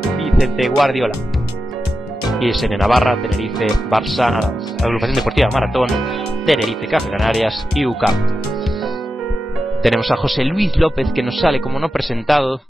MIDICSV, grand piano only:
0, 0, Header, 1, 2, 480
1, 0, Start_track
1, 0, Tempo, 731707
1, 25, Time_signature, 4, 2, 24, 8
1, 8136, End_track
2, 0, Start_track
2, 0, Title_t, "Grand piano"
2, 0, Program_c, 0, 0
2, 0, Control_c, 0, 64, 127
2, 0, Note_on_c, 0, 56, 71
2, 0, Note_on_c, 0, 61, 71
2, 0, Note_on_c, 0, 65, 65
2, 0, Note_on_c, 0, 66, 74
2, 0, Note_on_c, 0, 70, 87
2, 0, Note_on_c, 0, 73, 71
2, 24, Note_off_c, 0, 56, 0
2, 24, Note_on_c, 0, 56, 106
2, 30, Note_off_c, 0, 61, 0
2, 30, Note_on_c, 0, 61, 89
2, 34, Note_off_c, 0, 65, 0
2, 34, Note_on_c, 0, 65, 81
2, 40, Note_off_c, 0, 66, 0
2, 40, Note_on_c, 0, 66, 88
2, 43, Note_off_c, 0, 70, 0
2, 43, Note_on_c, 0, 70, 101
2, 348, Note_off_c, 0, 56, 0
2, 351, Note_off_c, 0, 61, 0
2, 353, Note_off_c, 0, 65, 0
2, 356, Note_off_c, 0, 66, 0
2, 358, Note_off_c, 0, 70, 0
2, 403, Note_on_c, 0, 56, 77
2, 407, Note_on_c, 0, 61, 67
2, 411, Note_on_c, 0, 65, 69
2, 416, Note_on_c, 0, 66, 67
2, 421, Note_on_c, 0, 68, 83
2, 988, Note_off_c, 0, 66, 0
2, 989, Note_off_c, 0, 65, 0
2, 993, Note_on_c, 0, 70, 52
2, 994, Note_off_c, 0, 68, 0
2, 998, Note_on_c, 0, 66, 53
2, 1119, Note_off_c, 0, 70, 0
2, 1122, Note_off_c, 0, 66, 0
2, 1131, Note_off_c, 0, 73, 0
2, 1131, Note_on_c, 0, 73, 76
2, 1136, Note_on_c, 0, 70, 59
2, 1222, Note_off_c, 0, 56, 0
2, 1224, Note_off_c, 0, 61, 0
2, 1355, Note_off_c, 0, 73, 0
2, 1357, Note_off_c, 0, 70, 0
2, 1370, Note_on_c, 0, 77, 63
2, 1373, Note_on_c, 0, 73, 54
2, 1466, Note_on_c, 0, 57, 85
2, 1471, Note_on_c, 0, 60, 75
2, 1475, Control_c, 0, 64, 0
2, 1476, Note_on_c, 0, 64, 70
2, 1480, Note_on_c, 0, 67, 77
2, 1485, Note_on_c, 0, 69, 77
2, 1523, Note_off_c, 0, 69, 0
2, 1527, Note_on_c, 0, 71, 86
2, 1594, Note_off_c, 0, 77, 0
2, 1596, Note_off_c, 0, 73, 0
2, 1603, Control_c, 0, 64, 127
2, 1892, Note_off_c, 0, 57, 0
2, 1894, Note_off_c, 0, 60, 0
2, 1897, Note_off_c, 0, 64, 0
2, 1899, Note_off_c, 0, 67, 0
2, 1923, Note_off_c, 0, 71, 0
2, 1946, Note_on_c, 0, 56, 97
2, 1950, Note_on_c, 0, 59, 90
2, 1952, Control_c, 0, 64, 0
2, 1954, Note_on_c, 0, 63, 93
2, 1960, Note_on_c, 0, 66, 87
2, 1965, Note_on_c, 0, 70, 108
2, 2064, Control_c, 0, 64, 127
2, 2269, Note_off_c, 0, 56, 0
2, 2271, Note_off_c, 0, 59, 0
2, 2273, Note_off_c, 0, 63, 0
2, 2276, Note_off_c, 0, 66, 0
2, 2279, Note_off_c, 0, 70, 0
2, 2323, Note_on_c, 0, 56, 74
2, 2328, Note_on_c, 0, 58, 59
2, 2332, Note_on_c, 0, 63, 73
2, 2337, Note_on_c, 0, 66, 71
2, 2342, Note_on_c, 0, 70, 93
2, 2361, Note_off_c, 0, 58, 0
2, 2370, Note_on_c, 0, 59, 68
2, 2731, Note_off_c, 0, 56, 0
2, 2736, Note_off_c, 0, 63, 0
2, 2739, Note_off_c, 0, 66, 0
2, 2741, Note_off_c, 0, 70, 0
2, 2755, Note_off_c, 0, 59, 0
2, 2801, Note_on_c, 0, 56, 69
2, 2807, Note_on_c, 0, 59, 63
2, 2810, Note_on_c, 0, 63, 66
2, 2816, Note_on_c, 0, 66, 60
2, 2821, Note_on_c, 0, 73, 76
2, 3393, Note_on_c, 0, 78, 59
2, 3396, Note_on_c, 0, 75, 52
2, 3519, Note_off_c, 0, 78, 0
2, 3521, Note_off_c, 0, 75, 0
2, 3531, Note_off_c, 0, 56, 0
2, 3531, Note_on_c, 0, 82, 61
2, 3534, Note_off_c, 0, 59, 0
2, 3536, Note_off_c, 0, 63, 0
2, 3536, Note_on_c, 0, 78, 55
2, 3539, Note_off_c, 0, 66, 0
2, 3541, Note_off_c, 0, 73, 0
2, 3624, Note_off_c, 0, 82, 0
2, 3627, Note_off_c, 0, 78, 0
2, 3634, Note_on_c, 0, 80, 61
2, 3639, Note_on_c, 0, 77, 52
2, 3760, Note_off_c, 0, 80, 0
2, 3762, Note_off_c, 0, 77, 0
2, 3771, Note_on_c, 0, 78, 64
2, 3774, Note_on_c, 0, 75, 55
2, 3863, Note_on_c, 0, 56, 98
2, 3868, Note_on_c, 0, 61, 89
2, 3872, Note_on_c, 0, 63, 88
2, 3874, Control_c, 0, 64, 0
2, 3878, Note_on_c, 0, 66, 95
2, 3882, Note_on_c, 0, 71, 111
2, 3994, Note_off_c, 0, 78, 0
2, 3996, Note_off_c, 0, 75, 0
2, 4000, Control_c, 0, 64, 127
2, 4188, Note_off_c, 0, 56, 0
2, 4190, Note_off_c, 0, 61, 0
2, 4192, Note_off_c, 0, 63, 0
2, 4195, Note_off_c, 0, 66, 0
2, 4197, Note_off_c, 0, 71, 0
2, 4238, Note_on_c, 0, 56, 75
2, 4243, Note_on_c, 0, 61, 73
2, 4247, Note_on_c, 0, 63, 73
2, 4253, Note_on_c, 0, 66, 73
2, 4259, Note_on_c, 0, 70, 89
2, 4590, Note_on_c, 0, 83, 63
2, 4715, Note_off_c, 0, 83, 0
2, 4729, Note_on_c, 0, 80, 61
2, 4821, Note_off_c, 0, 80, 0
2, 4831, Note_on_c, 0, 80, 65
2, 5051, Note_off_c, 0, 80, 0
2, 5060, Note_off_c, 0, 56, 0
2, 5062, Note_off_c, 0, 61, 0
2, 5064, Note_off_c, 0, 63, 0
2, 5067, Note_off_c, 0, 66, 0
2, 5070, Note_off_c, 0, 70, 0
2, 5075, Note_on_c, 0, 78, 64
2, 5197, Note_off_c, 0, 78, 0
2, 5207, Note_on_c, 0, 77, 67
2, 5299, Note_on_c, 0, 56, 76
2, 5301, Note_off_c, 0, 77, 0
2, 5303, Note_on_c, 0, 59, 71
2, 5305, Note_on_c, 0, 66, 75
2, 5308, Note_on_c, 0, 63, 75
2, 5309, Note_on_c, 0, 75, 60
2, 5312, Control_c, 0, 64, 0
2, 5318, Note_on_c, 0, 70, 80
2, 5421, Control_c, 0, 64, 127
2, 5530, Note_off_c, 0, 75, 0
2, 5545, Note_on_c, 0, 68, 78
2, 5549, Note_on_c, 0, 73, 68
2, 5729, Note_off_c, 0, 56, 0
2, 5731, Note_off_c, 0, 59, 0
2, 5733, Note_off_c, 0, 63, 0
2, 5736, Note_off_c, 0, 66, 0
2, 5738, Note_off_c, 0, 70, 0
2, 5770, Note_off_c, 0, 73, 0
2, 5787, Note_on_c, 0, 71, 74
2, 5788, Note_on_c, 0, 56, 43
2, 5792, Note_off_c, 0, 68, 0
2, 5792, Control_c, 0, 64, 0
2, 5792, Note_on_c, 0, 59, 38
2, 5796, Note_on_c, 0, 66, 47
2, 5917, Control_c, 0, 64, 127
2, 6027, Note_on_c, 0, 70, 68
2, 6033, Note_off_c, 0, 71, 0
2, 6268, Note_on_c, 0, 73, 72
2, 6273, Note_off_c, 0, 70, 0
2, 6490, Note_off_c, 0, 73, 0
2, 6507, Note_on_c, 0, 71, 73
2, 7200, Note_off_c, 0, 56, 0
2, 7202, Note_off_c, 0, 59, 0
2, 7204, Note_off_c, 0, 66, 0
2, 7231, Note_on_c, 0, 56, 38
2, 7233, Note_on_c, 0, 59, 41
2, 7234, Control_c, 0, 64, 0
2, 7238, Note_on_c, 0, 62, 45
2, 7337, Control_c, 0, 64, 127
2, 7462, Note_on_c, 0, 70, 65
2, 7495, Note_off_c, 0, 71, 0
2, 7684, Note_off_c, 0, 56, 0
2, 7685, Note_off_c, 0, 59, 0
2, 7688, Note_off_c, 0, 62, 0
2, 7712, Control_c, 0, 64, 0
2, 7819, Control_c, 0, 64, 127
2, 8136, Note_off_c, 0, 70, 0
2, 8136, End_track
0, 0, End_of_file